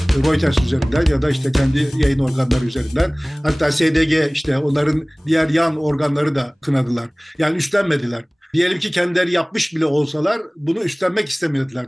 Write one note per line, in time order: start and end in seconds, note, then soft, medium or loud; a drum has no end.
0.09 0.26 C2 loud
0.09 kick loud
0.09 snare medium
0.23 snare medium
0.34 0.51 F2 medium
0.47 high tom medium
0.57 0.75 F2 medium
0.57 kick loud
0.57 mid tom loud
0.82 0.99 B1 medium
0.82 floor tom loud
0.96 floor tom loud
1.06 1.23 C2 medium
1.06 kick loud
1.06 closed hi-hat medium
1.30 1.47 C3 loud
1.30 open hi-hat medium
1.43 closed hi-hat medium
1.55 1.72 C2 medium
1.55 kick loud
1.55 snare loud
1.55 closed hi-hat medium
1.79 1.88 C3 loud
1.79 open hi-hat medium
1.92 2.00 C3 medium
1.92 closed hi-hat soft
2.03 2.20 G1 medium
2.03 kick loud
2.03 closed hi-hat medium
2.27 2.44 C3 loud
2.27 open hi-hat medium
2.41 closed hi-hat soft
2.51 2.68 C3 medium
2.51 kick loud
2.51 snare loud
2.51 closed hi-hat medium
2.76 2.93 C#2 medium
2.76 open hi-hat medium
2.90 closed hi-hat soft
3.00 3.26 D2 loud
3.00 kick loud
3.00 closed hi-hat medium
3.24 3.41 D3 loud
3.24 open hi-hat soft
3.37 closed hi-hat soft
3.48 3.65 D2 medium
3.48 kick loud
3.48 snare loud
3.48 closed hi-hat medium
3.72 3.82 D3 loud
3.72 open hi-hat medium
3.86 3.93 D3 medium
3.86 closed hi-hat soft
3.96 4.13 A1 medium
3.96 kick loud
3.96 closed hi-hat medium
4.21 4.37 D3 medium
4.21 open hi-hat medium
4.35 closed hi-hat soft
4.45 4.62 D3 medium
4.45 kick loud
4.45 snare loud
4.45 closed hi-hat medium
4.69 4.86 F#1 medium
4.69 open hi-hat medium
4.83 closed hi-hat soft
4.92 5.19 G1 medium
4.92 kick loud
4.92 closed hi-hat medium
5.17 5.35 G2 loud
5.17 open hi-hat medium
5.30 closed hi-hat soft
5.41 5.58 G1 loud
5.41 kick loud
5.41 snare medium
5.41 closed hi-hat medium
5.65 5.76 G2 loud
5.65 open hi-hat medium
5.79 5.87 G2 medium
5.79 closed hi-hat soft
5.89 6.06 D2 medium
5.89 kick loud
5.89 closed hi-hat medium
6.14 6.31 G2 loud
6.14 open hi-hat medium
6.28 closed hi-hat soft
6.38 6.55 G2 medium
6.38 kick loud
6.38 snare loud
6.38 closed hi-hat medium
6.62 6.79 E1 loud
6.62 open hi-hat medium
6.76 closed hi-hat soft
6.86 7.04 F1 medium
6.86 kick loud
6.86 closed hi-hat medium
7.11 7.27 F2 loud
7.11 open hi-hat soft
7.23 closed hi-hat soft
7.34 7.52 F1 medium
7.34 kick loud
7.34 snare loud
7.34 closed hi-hat medium
7.58 7.68 F2 loud
7.58 open hi-hat medium
7.72 7.80 F2 medium
7.72 closed hi-hat soft
7.83 7.92 G1 loud
7.83 kick loud
7.83 snare medium
7.97 8.04 G2 loud
7.97 snare medium
8.08 8.17 G1 loud
8.21 8.28 G2 medium
8.21 high tom medium
8.31 8.48 F1 medium
8.31 kick loud
8.31 mid tom medium
8.56 8.73 F#1 medium
8.56 floor tom loud
8.69 floor tom medium